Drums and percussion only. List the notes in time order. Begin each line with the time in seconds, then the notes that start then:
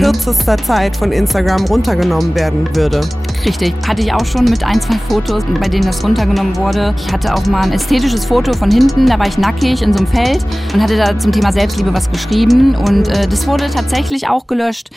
0.04 closed hi-hat, tambourine
0.14 cross-stick, tambourine
0.22 closed hi-hat
0.40 kick, tambourine
0.58 snare, closed hi-hat
0.76 closed hi-hat
0.94 closed hi-hat
1.04 kick
1.30 kick, closed hi-hat
1.48 closed hi-hat
1.58 kick, tambourine
1.67 closed hi-hat
1.85 tambourine
2.02 snare, closed hi-hat
2.12 cross-stick
2.20 tambourine
2.38 closed hi-hat
2.66 cross-stick
2.75 kick, closed hi-hat
2.93 closed hi-hat, tambourine
3.02 cross-stick, tambourine
3.11 closed hi-hat
3.29 kick, closed hi-hat, tambourine
3.38 cross-stick
3.47 snare, closed hi-hat
3.65 closed hi-hat
3.83 closed hi-hat
3.93 kick
4.01 closed hi-hat
4.19 kick, closed hi-hat
4.37 closed hi-hat
4.47 kick, tambourine
4.55 closed hi-hat
4.74 tambourine
4.92 snare, closed hi-hat
5.01 cross-stick
5.10 tambourine
5.28 closed hi-hat
5.56 cross-stick
5.64 kick, closed hi-hat
5.82 closed hi-hat, tambourine
5.92 cross-stick, tambourine
6.00 closed hi-hat
6.18 kick, tambourine
6.36 snare, closed hi-hat
6.55 closed hi-hat
6.73 closed hi-hat
6.82 kick
7.09 kick, closed hi-hat
7.27 closed hi-hat
7.36 kick, tambourine
7.45 closed hi-hat
7.63 tambourine
7.81 snare, closed hi-hat
7.90 cross-stick
7.99 tambourine
8.17 closed hi-hat
8.45 cross-stick
8.53 kick, closed hi-hat
8.71 closed hi-hat, tambourine
8.81 cross-stick, tambourine
8.89 closed hi-hat
9.07 kick, tambourine
9.25 snare, closed hi-hat
9.43 closed hi-hat
9.61 closed hi-hat
9.71 kick
9.97 kick, closed hi-hat
10.16 closed hi-hat
10.25 kick, tambourine
10.34 closed hi-hat
10.52 tambourine
10.70 snare, closed hi-hat
10.79 cross-stick
10.88 tambourine
11.06 closed hi-hat
11.33 cross-stick
11.42 kick, closed hi-hat
11.60 closed hi-hat, tambourine
11.70 cross-stick, tambourine
11.78 closed hi-hat
11.96 kick, tambourine
12.14 snare, closed hi-hat
12.32 closed hi-hat
12.50 closed hi-hat
12.60 kick
12.86 kick, closed hi-hat
13.05 closed hi-hat
13.14 kick, tambourine
13.23 closed hi-hat
13.41 tambourine
13.59 snare, closed hi-hat
13.69 cross-stick
13.77 tambourine
13.95 closed hi-hat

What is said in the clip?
kürzester Zeit von Instagram runtergenommen werden würde. Richtig. Hatte ich auch schon mit ein, zwei Fotos, bei denen das runtergenommen wurde. Ich hatte auch mal ein ästhetisches Foto von hinten, da war ich nackig in so einem Feld und hatte da zum Thema Selbstliebe was geschrieben. Und mhm. äh, das wurde tatsächlich auch gelöscht.